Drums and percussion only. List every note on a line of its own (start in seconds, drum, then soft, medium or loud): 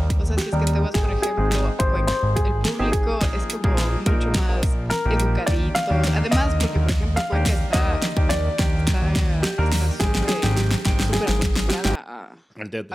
0.10 kick medium
0.10 closed hi-hat medium
0.38 snare medium
0.38 closed hi-hat medium
0.67 closed hi-hat medium
0.95 kick loud
0.95 snare medium
0.95 closed hi-hat medium
1.23 closed hi-hat medium
1.52 snare medium
1.52 closed hi-hat medium
1.80 kick medium
1.80 closed hi-hat medium
2.08 snare medium
2.08 closed hi-hat medium
2.37 kick medium
2.37 closed hi-hat medium
2.65 snare medium
2.65 closed hi-hat medium
2.93 kick loud
2.93 closed hi-hat medium
3.21 kick loud
3.21 snare medium
3.21 closed hi-hat medium
3.50 closed hi-hat medium
3.64 kick medium
3.78 snare medium
3.78 closed hi-hat medium
4.06 kick loud
4.06 closed hi-hat medium
4.34 kick medium
4.34 snare medium
4.34 closed hi-hat medium
4.63 kick medium
4.63 closed hi-hat medium
4.91 snare medium
4.91 closed hi-hat medium
5.20 closed hi-hat medium
5.48 kick loud
5.48 snare medium
5.48 closed hi-hat medium
5.76 snare medium
5.76 closed hi-hat medium
6.04 snare medium
6.04 closed hi-hat medium
6.32 kick medium
6.32 snare medium
6.32 closed hi-hat medium
6.61 snare medium
6.61 closed hi-hat medium
6.89 kick loud
6.89 snare medium
6.89 closed hi-hat medium
7.17 snare medium
7.17 closed hi-hat medium
7.46 kick medium
7.46 snare medium
7.46 open hi-hat medium
7.74 kick loud
7.74 snare medium
7.74 closed hi-hat medium
8.02 snare medium
8.02 closed hi-hat medium
8.17 kick loud
8.31 snare loud
8.31 closed hi-hat medium
8.59 kick loud
8.59 snare medium
8.59 closed hi-hat medium
8.87 kick medium
8.87 snare medium
8.87 closed hi-hat medium
9.16 kick loud
9.16 snare loud
9.16 closed hi-hat medium
9.44 snare loud
9.44 closed hi-hat medium
9.72 snare loud
9.72 open hi-hat loud
10.01 kick loud
10.01 snare loud
10.01 closed hi-hat medium
10.15 snare loud
10.29 snare loud
10.29 closed hi-hat medium
10.43 snare loud
10.57 snare loud
10.57 closed hi-hat medium
10.71 snare loud
10.85 kick loud
10.85 snare loud
10.85 closed hi-hat medium
11.00 snare loud
11.14 snare loud
11.14 closed hi-hat medium
11.28 snare loud
11.42 kick loud
11.42 snare loud
11.42 closed hi-hat medium
11.56 snare loud
11.70 snare loud
11.70 closed hi-hat medium
11.85 snare loud